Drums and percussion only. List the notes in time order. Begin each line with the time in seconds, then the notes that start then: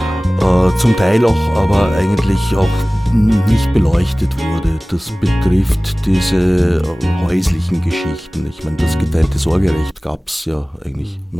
0.24 closed hi-hat
0.40 cross-stick, closed hi-hat
0.69 closed hi-hat
0.86 closed hi-hat
1.13 closed hi-hat
1.28 closed hi-hat
1.55 closed hi-hat
1.73 closed hi-hat
2.00 closed hi-hat
2.17 cross-stick, closed hi-hat
2.45 closed hi-hat
2.62 open hi-hat
3.06 closed hi-hat
3.32 closed hi-hat
3.48 closed hi-hat
3.93 kick, cross-stick, closed hi-hat
4.22 closed hi-hat
4.38 closed hi-hat
4.65 kick, closed hi-hat
4.80 closed hi-hat
5.08 closed hi-hat
5.26 closed hi-hat
5.70 kick, cross-stick, closed hi-hat
5.97 closed hi-hat
6.14 closed hi-hat
6.41 closed hi-hat
6.58 closed hi-hat
6.84 closed hi-hat
7.01 closed hi-hat
7.29 closed hi-hat
7.45 kick, cross-stick, closed hi-hat
7.74 closed hi-hat
7.91 closed hi-hat
8.19 closed hi-hat
8.33 closed hi-hat
8.61 closed hi-hat
8.79 closed hi-hat
9.06 closed hi-hat
9.22 kick, cross-stick, closed hi-hat
9.50 closed hi-hat
9.68 closed hi-hat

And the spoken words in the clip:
Äh, zum Teil auch aber eigentlich auch nicht beleuchtet wurde. Das mhm. betrifft diese äh, häuslichen Geschichten. Ich meine, das mhm. geteilte Sorgerecht gab's ja eigentlich mhm.